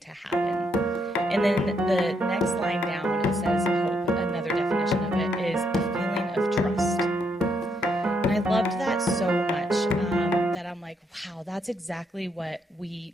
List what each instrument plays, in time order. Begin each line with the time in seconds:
0.32 grand piano F3 F4 F5, high bongo, high conga
0.53 high bongo, high conga
0.74 grand piano A#3 A#4 C#5, high bongo, high conga
0.95 high bongo, high conga
1.15 grand piano F3 F4 F5, high bongo, high conga
1.36 grand piano G#3 G#4 B4, high conga
1.57 high bongo, low bongo, high conga
1.78 grand piano F#3 F#4 F#5, high bongo, high conga
1.99 high bongo, high conga
2.20 grand piano A#3 A#4 C#5, high conga
2.41 grand piano A#3 A#4 C#5, high bongo, high conga
2.62 grand piano F3 F4 F5, high bongo, high conga
2.83 high bongo, high conga
3.04 grand piano G#3 G#4 B4, high bongo, high conga
3.24 high bongo, low bongo, high conga
3.45 grand piano F3 F4 F5, high bongo, high conga
3.66 grand piano F3 F4 F5, high bongo, high conga
3.87 high bongo, high conga
4.08 grand piano A#3 A#4 C#5, high bongo, high conga
4.29 high bongo, high conga
4.50 grand piano F3 F4 F5, high bongo, high conga
4.70 grand piano G#3 G#4 B4, high conga
4.91 high bongo, low bongo, high conga
5.11 grand piano F#3 F#4 F#5, high bongo, high conga
5.33 high bongo, high conga
5.54 grand piano A#3 A#4 C#5, high conga
5.74 grand piano A#3 A#4 C#5, high bongo, high conga
5.95 grand piano F3 F4 F5, high bongo, high conga
6.16 high bongo, high conga
6.37 grand piano G#3 G#4 B4, high bongo, high conga
6.57 high bongo, low bongo, high conga
6.77 grand piano F3 F4 F5, high bongo, high conga
6.99 grand piano F3 F4 F5, high bongo, high conga
7.21 high bongo, high conga
7.40 grand piano A#3 A#4 C#5, high bongo, high conga
7.62 high bongo, high conga
7.83 grand piano F3 F4 F5, high bongo, high conga
8.03 grand piano G#3 G#4 B4, high conga
8.24 high bongo, low bongo, high conga
8.45 grand piano F#3 F#4 F#5, high bongo, high conga
8.65 high bongo, high conga
8.86 grand piano A#3 A#4 C#5, high conga
9.07 grand piano A#3 A#4 C#5, high bongo, high conga
9.28 grand piano F3 F4 F5, high bongo, high conga
9.49 high bongo, high conga
9.70 grand piano G#3 G#4 B4, high bongo, high conga
9.90 high bongo, low bongo, high conga
10.11 grand piano F3 F4 F5, high bongo, high conga
10.32 grand piano F3 F4 F5, high bongo, high conga